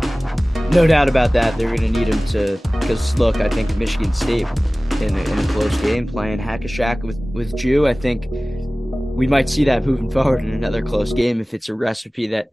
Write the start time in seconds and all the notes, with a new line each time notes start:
0.03 F1, snare, closed hi-hat, ride
0.20 closed hi-hat, ride
0.38 D#1, kick, closed hi-hat, ride
0.55 A#3 F#4 D#5, closed hi-hat, ride
0.73 snare, closed hi-hat, ride
0.82 closed hi-hat
0.90 kick, closed hi-hat, ride
1.08 closed hi-hat, ride
1.25 D#1, kick, snare, closed hi-hat, ride
1.43 D#1, snare, closed hi-hat, ride
1.60 snare, closed hi-hat, ride
1.77 D#1, kick, closed hi-hat, ride
1.86 snare
1.95 D#1 A#3 F#4 D#5, closed hi-hat, ride
2.04 snare
2.12 snare, closed hi-hat, ride
2.21 closed hi-hat
2.30 kick, closed hi-hat, ride
2.38 snare
2.47 closed hi-hat, ride
2.56 snare
2.65 F#1, kick, closed hi-hat, ride
2.73 A#3 F#4 D#5
2.82 snare, closed hi-hat, ride
3.00 C#2, closed hi-hat, ride
3.17 D#1, kick, closed hi-hat, ride
3.34 A#3 F#4 D#5, closed hi-hat, ride
3.52 snare, closed hi-hat, ride
3.61 closed hi-hat
3.69 kick, snare, closed hi-hat, ride
3.87 snare, closed hi-hat, ride
4.04 D#1, kick, snare, closed hi-hat, ride
4.22 D#1, snare, closed hi-hat, ride
4.39 snare, closed hi-hat, ride
4.57 D#1, kick, closed hi-hat, ride
4.65 snare
4.74 D#1, closed hi-hat, ride
4.91 snare, closed hi-hat, ride
5.00 closed hi-hat
5.09 F#1, kick, closed hi-hat, ride
5.18 snare
5.26 snare, closed hi-hat, ride
5.38 snare
5.44 kick, snare, closed hi-hat, ride
5.50 snare
5.61 C#2, snare, closed hi-hat
5.70 kick, snare, closed hi-hat, ride
5.79 snare, closed hi-hat, ride
5.84 snare
5.87 snare, ride
5.96 D#1 D#3 A#3 F#4 A#4, crash, downlifter
6.13 A#3 F#4 D#5
7.53 A#3 F#4 D#5
8.31 A#3 F#4 D#5
8.93 A#3 F#4 D#5
10.32 A#3 F#4 D#5
11.11 A#3 F#4 D#5